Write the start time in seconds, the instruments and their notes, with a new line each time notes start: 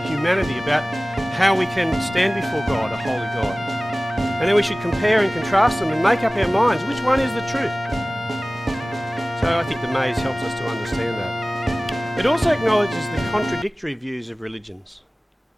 Already playing: bagpipes A#2 A#3 F4 F5
0.05 snare
0.18 bagpipes D#5
0.30 bagpipes F5, snare
0.36 bagpipes D#5
0.42 bagpipes D5, concert bass drum, snare
0.67 snare
0.93 bagpipes C5, snare
1.14 bagpipes D5 F5, concert bass drum, snare
1.55 snare
1.92 bagpipes F5, concert bass drum, snare
2.17 bagpipes G#5, snare
2.43 bagpipes G5, snare
2.56 snare
2.67 bagpipes F5, concert bass drum, snare
2.75 bagpipes D#5
2.82 bagpipes F5
2.93 snare
3.00 bagpipes A#5
3.05 bagpipes G#5, snare
3.18 bagpipes G5
3.31 snare
3.43 bagpipes F5, concert bass drum, snare
3.50 bagpipes G5
3.57 bagpipes F5
3.68 snare
3.81 bagpipes D#5
3.90 bagpipes D5 F5, snare
4.10 bagpipes G5
4.18 bagpipes F5, concert bass drum, snare
4.55 bagpipes G5, snare
4.61 bagpipes F5
4.68 bagpipes D#5
4.93 bagpipes C5, concert bass drum, snare
5.17 bagpipes A#4, snare
5.30 snare
5.42 bagpipes D5, snare
5.49 bagpipes C5
5.56 bagpipes D5
5.67 concert bass drum, snare
5.90 bagpipes C5 F5, snare
6.05 snare
6.15 bagpipes C5 D5
6.30 bagpipes D5, snare
6.35 bagpipes C5
6.43 bagpipes A#4, concert bass drum, snare
6.67 snare
6.92 snare
7.17 concert bass drum, snare
7.42 snare
7.54 snare
7.86 bagpipes G5
7.92 bagpipes F5, concert bass drum, snare
8.30 snare
8.42 bagpipes D#5
8.55 snare
8.67 bagpipes D5, concert bass drum, snare
8.74 bagpipes C5
8.80 bagpipes D5
8.86 bagpipes D5
8.92 bagpipes C5, snare
9.05 snare
9.13 bagpipes D5
9.17 bagpipes A#4, snare
9.43 bagpipes D5, concert bass drum, snare
9.51 bagpipes D#5 F5
9.60 bagpipes D5
9.67 snare
9.72 bagpipes C5
9.76 bagpipes D5
9.92 bagpipes C5
10.07 bagpipes C5 D5
10.17 bagpipes A#4, concert bass drum, snare
10.42 snare
10.67 snare
10.86 bagpipes G5
10.92 bagpipes F5, concert bass drum, snare
11.42 bagpipes D#5
11.55 snare
11.63 bagpipes F5
11.67 bagpipes D5, concert bass drum, snare
11.73 bagpipes D#5
11.79 bagpipes D5
11.92 bagpipes C5, snare
12.05 snare
12.17 bagpipes A#4, snare
12.35 bagpipes D#5
12.42 bagpipes D5, concert bass drum, snare
12.67 snare
12.92 bagpipes C5, snare
13.17 bagpipes A#4, concert bass drum, snare
13.43 snare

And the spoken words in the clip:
humanity, about how we can stand before God, a holy God. And then we should compare and contrast them and make up our minds which one is the truth. So I think the maze helps us to understand that. It also acknowledges the contradictory views of religions.